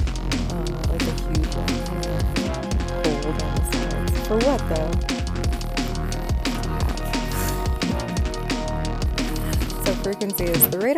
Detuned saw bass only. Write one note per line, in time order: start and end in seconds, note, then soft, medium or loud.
0.00 0.48 F1 loud
0.50 0.82 F1 loud
0.84 1.34 F1 loud
1.35 1.85 F1 loud
1.86 2.36 G#1 loud
2.71 3.21 F1 loud
3.22 3.55 F1 loud
3.57 4.06 F1 loud
4.08 4.57 F1 loud
4.59 5.09 F1 medium
5.27 5.43 F1 medium
5.44 5.94 D#1 loud
5.95 6.28 D#1 loud
6.29 6.79 D#1 loud
6.80 7.30 D#1 loud
7.32 7.81 F#1 loud
8.17 8.67 D#1 loud
8.68 9.01 D#1 loud
9.02 9.52 D#1 loud
9.53 10.03 D#1 loud
10.38 10.54 D#1 loud